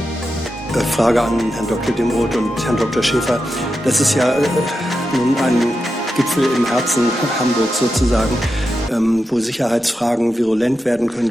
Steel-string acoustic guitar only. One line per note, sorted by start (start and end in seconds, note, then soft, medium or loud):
0.00 0.31 D#3 medium
0.00 0.31 G3 medium
0.00 0.31 A#3 medium
0.00 0.32 A#4 loud
0.34 0.44 D#3 medium
0.34 0.44 G3 medium
0.34 0.45 A#3 medium
0.34 0.45 G4 medium
0.69 1.01 D#3 medium
0.69 1.02 A#3 medium
0.69 1.02 C4 medium
0.69 1.02 G#4 loud
1.04 1.23 D#3 medium
1.04 1.23 A#3 medium
1.04 1.23 C4 medium
1.04 1.24 A#4 medium
1.39 1.58 D#3 medium
1.39 1.58 A#3 medium
1.39 1.59 C4 medium
1.39 1.59 G#4 medium
1.86 2.19 D#3 medium
1.86 2.19 A#3 medium
1.86 2.19 C4 medium
1.86 2.19 A#4 loud
2.21 2.33 D#3 medium
2.21 2.33 A#3 medium
2.21 2.34 C4 medium
2.21 2.34 G#4 medium
2.56 2.89 D#3 loud
2.56 2.89 A#3 medium
2.56 2.89 C4 medium
2.56 2.89 G#4 loud
2.91 3.10 D#3 medium
2.91 3.11 A#3 medium
2.91 3.11 C4 medium
2.91 3.11 A#4 medium
3.26 3.46 D#3 medium
3.26 3.46 A#3 medium
3.26 3.46 C4 medium
3.26 3.46 G#4 medium
3.73 4.06 D#3 medium
3.73 4.06 A#3 medium
3.73 4.06 C4 loud
3.73 4.07 A#4 medium
4.09 4.19 D#3 medium
4.09 4.19 A#3 medium
4.09 4.20 C4 medium
4.09 4.20 G#4 medium
4.44 4.76 F3 medium
4.44 4.77 C4 medium
4.44 4.77 D#4 medium
4.44 4.77 G#4 loud
4.79 4.98 F3 medium
4.79 4.98 C4 medium
4.79 4.98 D#4 medium
4.79 4.99 A#4 medium
5.37 5.70 F3 medium
5.37 5.70 C4 medium
5.37 5.70 D#4 medium
5.37 5.71 G#4 medium
5.73 5.92 F3 medium
5.73 5.92 C4 medium
5.73 5.92 D#4 medium
5.73 5.92 A#4 medium
6.31 6.53 F3 loud
6.31 6.53 C4 medium
6.31 6.54 D#4 medium
6.31 6.54 G#4 medium
6.78 7.00 F3 loud
6.78 7.00 C4 medium
6.78 7.00 D#4 medium
6.78 7.01 G#4 medium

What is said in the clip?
Äh, Frage an Herrn Dr. Dimroth und Herrn Dr. Schäfer. Das ist ja äh, nun ein Gipfel im Herzen Hamburgs sozusagen, ähm, wo Sicherheitsfragen virulent werden können.